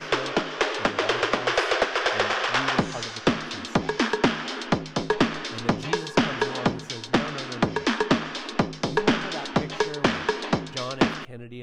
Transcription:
0.12 snare, closed hi-hat, open hi-hat
0.26 closed hi-hat
0.37 kick, snare, closed hi-hat
0.51 closed hi-hat
0.61 snare, closed hi-hat, open hi-hat
0.74 closed hi-hat
0.85 kick, snare, closed hi-hat
0.98 snare, closed hi-hat
1.09 snare, open hi-hat
1.23 snare, closed hi-hat
1.33 kick, snare, closed hi-hat
1.47 snare
1.57 snare, closed hi-hat, open hi-hat
1.71 snare, closed hi-hat
1.82 kick, snare, closed hi-hat
1.95 snare
2.06 snare, closed hi-hat, open hi-hat
2.19 snare, closed hi-hat
2.30 snare
2.44 snare
2.54 snare
2.68 snare
2.78 kick, closed hi-hat, crash
2.92 closed hi-hat
3.03 closed hi-hat, open hi-hat
3.16 closed hi-hat
3.27 kick, snare, closed hi-hat
3.41 closed hi-hat
3.51 closed hi-hat, open hi-hat
3.65 closed hi-hat
3.75 kick, closed hi-hat, open hi-hat
3.89 cross-stick, closed hi-hat
3.99 snare, closed hi-hat, open hi-hat
4.13 cross-stick, closed hi-hat
4.24 kick, snare, closed hi-hat
4.38 closed hi-hat
4.48 snare, closed hi-hat, open hi-hat
4.62 closed hi-hat
4.72 kick, closed hi-hat
4.86 closed hi-hat
4.96 kick, closed hi-hat, open hi-hat
5.10 cross-stick, snare, closed hi-hat
5.20 kick, snare, closed hi-hat
5.34 snare, closed hi-hat
5.45 closed hi-hat, open hi-hat
5.58 closed hi-hat
5.69 kick, closed hi-hat
5.83 snare, closed hi-hat
5.93 cross-stick, closed hi-hat, open hi-hat
6.07 closed hi-hat
6.17 kick, snare, closed hi-hat
6.41 cross-stick, closed hi-hat, open hi-hat
6.54 snare, closed hi-hat
6.65 kick, closed hi-hat
6.79 closed hi-hat
6.90 closed hi-hat, open hi-hat
7.04 closed hi-hat
7.13 kick, snare, closed hi-hat
7.28 closed hi-hat
7.38 closed hi-hat, open hi-hat
7.52 closed hi-hat
7.62 kick, closed hi-hat, open hi-hat
7.76 cross-stick, closed hi-hat
7.87 snare, closed hi-hat, open hi-hat
8.00 cross-stick, closed hi-hat
8.10 kick, snare, closed hi-hat
8.25 closed hi-hat
8.35 snare, closed hi-hat, open hi-hat
8.49 closed hi-hat
8.59 kick, closed hi-hat
8.73 closed hi-hat
8.83 kick, closed hi-hat, open hi-hat
8.97 cross-stick, snare, closed hi-hat
9.07 kick, snare, closed hi-hat
9.21 snare, closed hi-hat
9.31 closed hi-hat, open hi-hat
9.45 closed hi-hat
9.56 kick, closed hi-hat
9.70 snare, closed hi-hat
9.80 cross-stick, closed hi-hat, open hi-hat
9.94 closed hi-hat
10.04 kick, snare, closed hi-hat
10.29 cross-stick, closed hi-hat, open hi-hat
10.42 snare, closed hi-hat
10.52 kick, closed hi-hat
10.67 closed hi-hat
10.77 closed hi-hat, open hi-hat
10.91 closed hi-hat
11.01 kick, snare, closed hi-hat
11.15 closed hi-hat

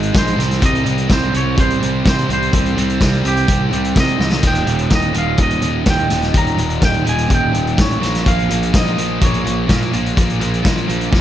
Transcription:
Already playing: G#1 G#2 D#3 G#3 C5
0.03 closed hi-hat
0.15 A#1 G#2 D#3 G#3 C5, kick, snare, closed hi-hat
0.27 closed hi-hat
0.38 C2 C3 G3 C4, snare, closed hi-hat
0.51 snare, closed hi-hat
0.62 C2 C3 G3 C4 D#5, kick, closed hi-hat
0.75 closed hi-hat
0.85 C2 C3 G3 C4, closed hi-hat
0.98 closed hi-hat
1.09 C2 C3 G3 C4 C5, kick, snare, closed hi-hat
1.23 closed hi-hat
1.34 C2 C3 G3 C4 C#5, closed hi-hat
1.57 C2 C3 G3 C4 C5, kick, closed hi-hat
1.70 closed hi-hat
1.82 C2 C3 G3 C4, closed hi-hat
2.05 C3 G3 C4 C5, kick, snare, closed hi-hat
2.18 closed hi-hat
2.29 C2 C3 G3 C4, closed hi-hat
2.33 C5
2.42 closed hi-hat
2.53 C2 C3 G3 C4, kick, closed hi-hat
2.66 closed hi-hat
2.76 C2 C3 G3 C4, closed hi-hat
2.89 closed hi-hat
3.01 C2 C3 G3 C4, kick, snare, closed hi-hat
3.13 closed hi-hat
3.25 C2 C3 G3 C4 G4, closed hi-hat
3.37 closed hi-hat
3.47 C2 C3 G3 C4, kick, closed hi-hat
3.70 C2 C3 G3 C4, closed hi-hat
3.84 closed hi-hat
3.95 C3 G3 C4, kick, snare, closed hi-hat
4.00 D#5
4.08 closed hi-hat
4.19 C2 C3 G3 C4, snare
4.32 snare
4.43 D#1 D#2 A#2 D#3, kick, closed hi-hat, crash
4.47 G5
4.55 closed hi-hat
4.66 D#1 D#2 A#2 D#3, closed hi-hat
4.78 closed hi-hat
4.90 D#1 D#2 A#2 D#3, kick, snare, closed hi-hat
4.95 D#5
5.02 closed hi-hat
5.14 D#1 D#2 A#2 D#3, closed hi-hat
5.18 F5
5.38 D#1 D#2 A#2 D#3, kick, closed hi-hat
5.43 D#5
5.50 closed hi-hat
5.62 D#1 D#2 A#2 D#3, closed hi-hat
5.86 D#2 A#2 D#3, kick, snare, closed hi-hat
5.90 G5
5.98 closed hi-hat
6.10 D#1 D#2 A#2 D#3, snare, closed hi-hat
6.22 snare, closed hi-hat
6.33 D#1 D#2 A#2 D#3, kick, closed hi-hat
6.38 A#5
6.46 closed hi-hat
6.58 D#1 D#2 A#2 D#3, closed hi-hat
6.70 closed hi-hat
6.82 D#1 D#2 A#2 D#3 G5, kick, snare, closed hi-hat
6.94 closed hi-hat
7.06 D#1 D#2 A#2 D#3 G#5, closed hi-hat
7.18 closed hi-hat
7.28 D#1 D#2 A#2, kick, closed hi-hat
7.32 A#2 D#3 G5
7.53 D#1 D#2 A#2 D#3, closed hi-hat
7.67 closed hi-hat
7.78 A1 D#2 A#2 D#3 C#5, kick, snare, closed hi-hat
7.91 closed hi-hat
8.01 A#1 A#2 F3 A#3, snare, closed hi-hat
8.15 snare, closed hi-hat
8.25 A#1 A#2 F3 A#3 F5, kick, closed hi-hat
8.39 closed hi-hat
8.50 A#1 A#2 F3 A#3, closed hi-hat
8.63 closed hi-hat
8.74 A#1 A#2 F3 A#3 D#5, kick, snare, closed hi-hat
8.86 closed hi-hat
8.98 A#1 A#2 F3 A#3, closed hi-hat
9.22 A#1 A#2 F3 A#3 C#5, kick, closed hi-hat
9.34 closed hi-hat
9.45 A#1 A#2 F3 A#3, closed hi-hat
9.69 A#2 F3 A#3, kick, snare, closed hi-hat
9.82 closed hi-hat
9.93 A#1 A#2 F3 A#3, closed hi-hat
10.06 closed hi-hat
10.17 A#1 A#2 F3 A#3, kick, closed hi-hat
10.30 closed hi-hat
10.40 A#1 A#2 F3 A#3, closed hi-hat
10.54 closed hi-hat
10.63 A#1 A#2 F3 A#3, kick, snare, closed hi-hat
10.78 closed hi-hat
10.87 A#1 A#2 F3 A#3, closed hi-hat
11.01 closed hi-hat
11.11 A#1 A#2 F3 A#3, kick, snare

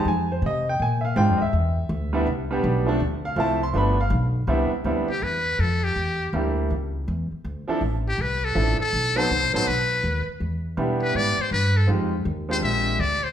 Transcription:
0.05 F2 G#5
0.32 C5
0.42 C3
0.46 D#5
0.69 G5
0.80 A#2 G#5
1.01 E5 F5
1.16 G#2 G#3 C4 D4 F4 G5
1.29 F2
1.37 D2 D#5
1.42 E5
1.53 E2
1.89 D2
2.13 G3 B3 D4 E4
2.27 C2
2.51 G3 B3 D4 G4
2.64 B1
2.86 F3 A3 C4 D4
3.00 D2
3.25 F5
3.36 C2 F3 A3 C4 E4 A5
3.63 C6
3.73 G1 F3 A3 B3 D4
3.77 B5
4.01 F5
4.10 B1
4.47 C2 G3 B3 C4 D4 E4
4.71 muted upright bass stroke
4.84 D2 G3 B3 C4 D4 E4
5.10 G4
5.22 E2 B4
5.59 F2 A4
5.84 G4
5.96 E2
6.33 D2 G3 A#3 D4 E4 G4
6.70 C#2
7.08 E2
7.32 muted upright bass stroke
7.44 D2
7.68 F3 C4 D4 E4 A4, muted upright bass stroke
7.81 A1
8.08 G4
8.18 C2 B4
8.45 A4
8.55 A1 F3 C4 D4 E4 A4
8.80 A4, muted upright bass stroke
8.93 B1
9.16 F#3 B3 C4 D#4 A4 C5
9.30 C2
9.42 B1
9.54 A1 F#3 B3 C4 D#4 A4 C5
9.67 B1 B4
10.04 D#2
10.27 muted upright bass stroke
10.40 E2
10.77 B2 G3 B3 D4 E4 G4
11.03 B4
11.15 G#2 D5
11.38 C5, muted upright bass stroke
11.51 G2 B4
11.77 A4
11.87 F2 G#3 C4 D#4 F4 G4
12.25 D#2
12.49 G#3 C4 D4 F4 G4 C5
12.62 A#1 E5
12.99 D2 D5
13.24 C5

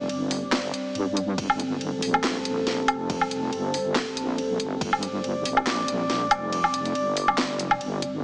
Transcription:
Already playing: G3 C4 D5
0.09 G1, ride
0.31 open hi-hat
0.52 snare, clap, ride
0.74 closed hi-hat
0.95 G2, ride
1.17 closed hi-hat
1.38 G1 A4, kick, ride
1.50 low woodblock
1.60 closed hi-hat
1.81 ride
2.02 A#1, open hi-hat
2.14 low woodblock
2.24 snare, clap, ride
2.45 closed hi-hat
2.67 snare, ride
2.88 F1, closed hi-hat, low woodblock
3.10 kick, ride
3.21 low woodblock
3.31 closed hi-hat
3.52 G1, ride
3.74 open hi-hat
3.95 snare, clap, ride
4.17 A#1, closed hi-hat
4.38 ride
4.60 G1, closed hi-hat
4.81 G1 D5, kick, ride
4.93 low woodblock
5.03 closed hi-hat
5.24 ride
5.45 A#1, open hi-hat
5.57 low woodblock
5.67 snare, clap, ride
5.88 closed hi-hat
6.10 snare, ride
6.31 F1, closed hi-hat, low woodblock
6.53 ride
6.64 low woodblock
6.74 closed hi-hat
6.85 closed hi-hat
6.95 G1, ride
7.17 open hi-hat
7.28 low woodblock
7.38 snare, clap, ride
7.54 F#1
7.59 closed hi-hat
7.71 low woodblock
7.81 G1, ride
8.02 closed hi-hat

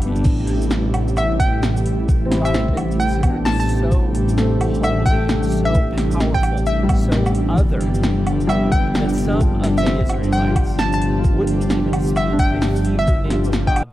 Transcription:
Already playing: G1 C3 F3 G3 D4 E4 G4
0.02 B3, open hi-hat
0.09 D4
0.16 shaker
0.24 A1 C3 G3 A3 E4 G4, kick, crash, shaker
0.47 open hi-hat
0.62 shaker
0.71 snare, shaker
0.94 open hi-hat, low woodblock
1.08 shaker
1.17 E5, low woodblock, shaker
1.40 G5, kick, open hi-hat
1.63 snare, shaker
1.77 shaker
1.86 open hi-hat
2.09 kick, shaker
2.25 C4
2.30 E4, snare, open hi-hat
2.35 G4
2.45 E5, shaker
2.54 snare, shaker
2.68 kick
2.77 open hi-hat, low woodblock
2.91 shaker
3.00 G5, shaker
3.23 B3, kick, open hi-hat, low woodblock
3.28 D4
3.45 A5, snare, shaker
3.60 A5, shaker
3.69 open hi-hat
3.92 D4, kick, shaker
4.15 open hi-hat
4.29 shaker
4.37 A3, snare, shaker
4.42 C4
4.61 open hi-hat, low woodblock
4.74 shaker
4.83 E5, low woodblock, shaker
5.06 G5, kick, open hi-hat
5.11 A3
5.29 snare, shaker
5.43 shaker
5.52 open hi-hat
5.65 E5
5.75 kick, shaker
5.98 snare, open hi-hat
6.11 shaker
6.20 snare, shaker
6.34 G5, kick
6.43 open hi-hat, low woodblock
6.57 shaker
6.66 E5, shaker
6.83 G3
6.88 B3, kick, open hi-hat, low woodblock
7.12 snare, shaker
7.26 low woodblock, shaker
7.35 open hi-hat
7.52 E3
7.58 G1 F3 G4, kick, shaker
7.81 open hi-hat
7.95 shaker
8.03 snare, shaker
8.27 open hi-hat, low woodblock
8.41 shaker
8.47 G3 E5, low woodblock, shaker
8.72 G5, kick, open hi-hat
8.78 B3
8.95 snare, shaker
9.09 shaker
9.18 open hi-hat
9.34 D4
9.39 F4, kick, shaker
9.64 snare, open hi-hat
9.78 E5, shaker
9.82 C4
9.86 snare, shaker
10.01 kick
10.09 open hi-hat, low woodblock
10.23 shaker
10.33 G5, shaker
10.42 D4
10.46 F4
10.52 G4, kick
10.56 open hi-hat, low woodblock
10.79 A5, snare, shaker
10.93 A5, shaker
11.02 open hi-hat
11.19 F4
11.24 kick, shaker
11.47 open hi-hat
11.61 shaker
11.70 snare, shaker
11.93 open hi-hat, low woodblock
12.07 shaker
12.16 E5, low woodblock, shaker
12.32 D4
12.39 G5, kick, open hi-hat
12.62 snare, shaker
12.76 shaker
12.85 open hi-hat
12.99 E5
13.07 kick, shaker
13.25 F4
13.30 snare, open hi-hat
13.44 shaker
13.53 snare, shaker
13.67 G5, kick
13.76 open hi-hat, low woodblock

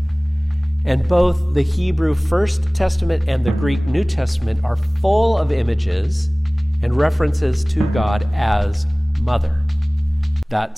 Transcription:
0.09 D2, open hi-hat, cabasa
0.24 cabasa
0.51 open hi-hat, cabasa
0.63 open hi-hat, cabasa
0.78 cabasa
1.04 open hi-hat, cabasa
1.17 open hi-hat, cabasa
1.32 cabasa
1.58 open hi-hat, cabasa
1.71 open hi-hat, cabasa
1.87 cabasa
2.13 open hi-hat, cabasa
2.25 open hi-hat, cabasa
2.40 cabasa
2.66 open hi-hat, cabasa
2.79 open hi-hat, cabasa
2.94 cabasa
3.21 open hi-hat, cabasa
3.33 open hi-hat, cabasa
3.48 low conga, cabasa
3.75 open hi-hat, cabasa
3.88 open hi-hat, cabasa
4.03 cabasa
4.29 open hi-hat, cabasa
4.41 D2, open hi-hat, cabasa
4.57 cabasa
4.83 open hi-hat, cabasa
4.96 open hi-hat, cabasa
5.11 cabasa
5.37 open hi-hat, cabasa
5.50 open hi-hat, cabasa
5.65 cabasa
5.91 open hi-hat, cabasa
6.04 open hi-hat, cabasa
6.19 cabasa
6.45 open hi-hat, cabasa
6.58 open hi-hat, cabasa
6.73 cabasa
6.99 open hi-hat, cabasa
7.12 open hi-hat, cabasa
7.27 cabasa
7.53 open hi-hat, cabasa
7.66 open hi-hat, cabasa
7.80 low conga, cabasa
8.07 open hi-hat, cabasa
8.20 open hi-hat, cabasa
8.35 cabasa
8.61 open hi-hat, cabasa
8.74 D2, open hi-hat, cabasa
8.89 cabasa
9.15 open hi-hat, cabasa
9.28 open hi-hat, cabasa
9.43 cabasa
9.69 open hi-hat, cabasa
9.82 open hi-hat, cabasa
9.97 cabasa
10.23 open hi-hat, cabasa
10.36 open hi-hat, cabasa

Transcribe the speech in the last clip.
And both the Hebrew First Testament and the Greek New Testament are full of images and references to God as mother. That